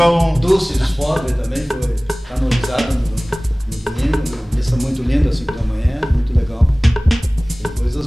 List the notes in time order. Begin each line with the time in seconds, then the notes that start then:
0.20 kick, low conga, shaker
0.35 mid tom, high conga, shaker
0.48 open hi-hat, shaker
0.62 high conga, shaker
0.74 kick, shaker
0.89 high conga, shaker
1.01 open hi-hat, high conga, shaker
1.16 cross-stick, high conga, shaker
1.28 kick, shaker
1.44 shaker
1.55 open hi-hat, high conga, shaker
1.70 cross-stick, shaker
1.82 kick, low conga, shaker
1.97 shaker
2.09 cross-stick, open hi-hat, high conga, shaker
2.36 kick, low conga, shaker
2.51 snare, mid tom, high conga, shaker
2.64 cross-stick, open hi-hat, shaker
2.78 snare, high conga, shaker
2.90 kick, shaker
3.05 high conga, shaker
3.17 open hi-hat, high conga, shaker
3.32 cross-stick, high conga, shaker
3.44 kick, shaker
3.60 shaker
3.71 open hi-hat, high conga, shaker
3.86 cross-stick, shaker
3.98 kick, low conga, shaker
4.13 cross-stick, shaker
4.26 open hi-hat, high conga, shaker
4.52 kick, low conga, shaker
4.67 mid tom, high conga, shaker
4.80 open hi-hat, shaker
4.94 high conga, shaker
5.07 kick
5.22 high conga
5.34 high conga
5.49 cross-stick, high conga
5.61 kick
5.88 high conga
6.03 cross-stick
6.15 kick, low conga
6.42 high conga
6.69 kick, low conga
6.83 snare, mid tom, high conga
6.96 cross-stick
7.11 snare, high conga
7.23 kick, shaker
7.38 high conga, shaker
7.50 open hi-hat, high conga, shaker
7.65 cross-stick, high conga, shaker
7.76 kick, shaker
7.92 shaker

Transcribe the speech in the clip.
a 1. Dulce dos pobres também foi canonizada no, no domingo, né? missa muito linda, às 5 da manhã, muito legal. Tem coisas